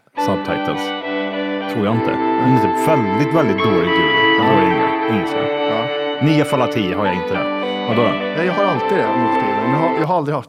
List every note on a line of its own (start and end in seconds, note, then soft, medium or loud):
0.17 0.93 G2 soft
0.17 0.45 D4 soft
0.17 0.45 B4 soft
0.17 0.25 A5 medium
0.45 0.74 D4 soft
0.45 0.74 B4 soft
0.45 0.74 G5 soft
0.74 1.03 D4 soft
0.74 1.03 B4 soft
0.74 1.03 F#5 medium
1.03 1.80 G2 soft
1.03 1.32 D4 soft
1.03 1.32 B4 soft
1.03 1.32 E5 medium
1.32 1.61 D4 soft
1.32 1.61 B4 soft
1.32 1.61 D5 soft
1.61 1.89 D4 soft
1.61 1.89 B4 soft
1.61 1.69 G5 soft
1.89 2.64 C3 medium
1.89 2.17 E4 soft
1.89 2.18 A4 soft
1.89 3.27 A5 medium
2.18 2.46 E4 soft
2.18 2.46 A4 soft
2.47 2.73 E4 soft
2.47 2.74 A4 soft
2.74 3.49 C3 soft
2.74 3.01 E4 soft
2.74 3.02 A4 soft
3.02 3.30 E4 soft
3.02 3.30 A4 soft
3.30 3.57 E4 soft
3.30 3.59 A4 soft
3.58 4.32 C#3 medium
3.58 3.86 E4 medium
3.58 3.86 A4 medium
3.58 3.66 C#6 medium
3.86 4.14 E4 soft
3.86 4.15 A4 soft
3.86 4.43 B5 medium
4.14 4.42 E4 soft
4.14 4.43 A4 soft
4.41 5.18 C#3 medium
4.41 4.70 E4 soft
4.41 4.72 A4 medium
4.41 4.72 A5 medium
4.70 4.98 E4 soft
4.70 5.00 A4 soft
4.70 4.80 G5 medium
4.79 4.89 A5 medium
4.87 4.96 G5 soft
4.95 5.28 E4 soft
4.95 5.04 A5 soft
5.01 5.29 A4 soft
5.01 5.27 G5 medium
5.27 6.06 D3 soft
5.27 5.57 D4 soft
5.27 5.58 A4 soft
5.27 6.72 F#5 medium
5.58 5.86 D4 soft
5.58 5.88 A4 soft
5.86 6.15 D4 soft
5.86 6.17 A4 soft
6.16 6.95 D3 soft
6.16 6.45 D4 soft
6.16 6.46 A4 soft
6.46 6.75 D4 soft
6.46 6.76 A4 soft
6.75 7.03 D4 soft
6.75 7.05 A4 soft
7.04 8.73 G2 soft
7.04 7.35 B3 soft
7.04 7.37 B4 soft
7.04 7.12 A5 medium
7.34 7.64 D4 soft
7.34 7.65 D5 soft
7.34 7.42 G5 soft
7.62 7.92 B3 soft
7.62 7.94 B4 soft
7.62 7.93 F#5 medium
7.91 8.20 D4 soft
7.91 8.20 D5 soft
7.91 8.22 E5 medium
8.20 8.50 B3 soft
8.20 8.52 B4 soft
8.20 8.48 D5 medium
8.48 8.76 D4 soft
8.48 8.76 D5 soft
8.48 8.77 G5 medium
8.75 10.04 C3 soft
8.75 9.06 C4 soft
8.75 9.07 A4 soft
8.75 10.04 A5 medium
9.04 9.34 E4 soft
9.04 9.36 C5 soft
9.33 9.63 C4 soft
9.33 9.63 A4 soft
9.61 9.89 E4 soft
9.61 9.89 C5 soft
9.89 10.04 C4 soft
9.89 10.04 A4 soft